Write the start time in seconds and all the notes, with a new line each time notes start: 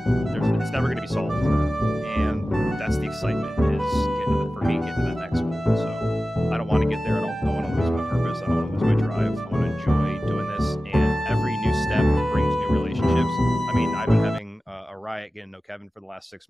Already playing: F#5
0.06 B1 B2 E3 G3 B3 G4
0.24 G1 E5
0.28 F#1
0.32 G1
0.36 G#1 E3
0.41 A1 A2 A3 C#4 G4 A5
0.60 F#5
0.76 E1 E2 E3 A3 C#4 G4
0.96 E5
1.10 A1 A2 E3 A3 C#4 G4 C#5
1.28 C2 D5
1.33 B1 C2
1.41 C#2 D2 D3 F#3 A3
1.45 D2 F#4
1.80 A1 A2 D3 F#3 A3 F#4
2.15 D2 D3 F#3 A3 F#4
2.34 G1
2.38 F#1
2.43 G1
2.47 G#1 A1 D3 F#3
2.51 A1 A2 A3 F#4 A5
2.71 F#5
2.87 D2 D3 F#3 A3 F#4
3.06 E5
3.21 A1 A2 D3 F#3 A3 F#4
3.42 D5
3.57 D2 D3 G3 B3 G4 C#5
3.79 B4
3.92 D2 D3 G3 B3 G4
4.26 D2 D3 G3 B3 G4
4.61 E2 E3 B3 D4 G4 G5
4.81 F#5
4.96 B1 B2 E3 B3 D4 G4
5.16 E5
5.32 E2 E3 B3 D4 G4 F#5
5.51 E5
5.66 A1 A2 E3 A3 D4 A4
6.01 A1 A2 E3 A3 C#4 A4
6.35 E1 E2 E3 A3 C#4 A4
6.71 D2 D3 F#3 A3 D4 A4 B5
6.92 A5
7.07 A1 A2 F#3 A3 D4 A4
7.28 G5
7.41 D2 D3 F#3 A3 D4 A4 G5
7.60 C#2 D2 F#5
7.68 D2
7.73 D#2
7.77 E2 E3 G#3 B3 G#4 E5
7.97 D5
8.11 B1 B2 E3 G#3 B3 G#4
8.46 E2 E3 G#3 B3 G#4
8.65 F#1 G1
8.73 G1 G#1
8.81 A1 A2 D3 F#3 A3 F#4 A5
9.02 F#5
9.10 E5
9.16 A1 A2 C#3 G3 A3 E4
9.36 D5
9.51 E1 E2 C#3 G3 A3 E4 C#5
9.86 D2 D3 F#3 A3 F#4 D5
10.22 A1 A2 D3 F#3 A3 F#4
10.58 D2 D3 F#3 A3 F#4
10.93 D2 D3 F#3 A3 F#4 A5
11.29 A1 A2 D3 F#3 A3 F#4
11.64 D2 D3 F#3 A3 F#4
11.82 C2
11.86 B1 C2
11.94 C#2 D2 D3 F#3 F#4
11.99 D2 B3
12.16 B4
12.33 D2 D3 F#3 B3 F#4
12.69 D2 D3 F#3 B3 F#4
12.86 D2
12.91 C#2
12.95 D2 D#2
13.02 E2 E3 G3 B3 G4 B5
13.37 B1 B2 E3 G3 B3 G4
13.72 E2 E3 G3 B3 G4
14.07 A1 A2 E3 A3 C#4 A4 E5